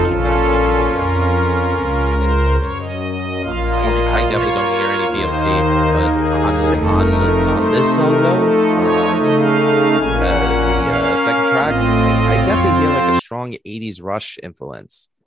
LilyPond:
<<
  \new Staff \with { instrumentName = "Pipe organ" } { \time 4/4 \key bes \minor \tempo 4 = 73 << { a'4 bes'4. c''8 des''16 ees''8. | f''16 ees''8. des''4 c''4 bes'16 aes'8. | a'16 bes'8. c''8 bes'8 a'8 des''8 ees''16 f''8. | aes''16 ges''8. f''4 ees''4 des''16 c''8. | } \\ { <des' f'>2~ <des' f'>8 r4. | <bes f'>2 <bes ees'>2 | <a ees'>1 | <bes des'>2 <c' f'>2 | } >> }
  \new Staff \with { instrumentName = "Pipe organ" } { \clef bass \time 4/4 \key bes \minor <bes,, bes,>4 f,4 des,4 ges,4 | <bes,, bes,>4 bes4 <ees, ees>4 ees,4 | <f,, f,>4 c4 f4 des4 | <bes,, bes,>4 bes4 <a,, a,>4 f,4 | }
>>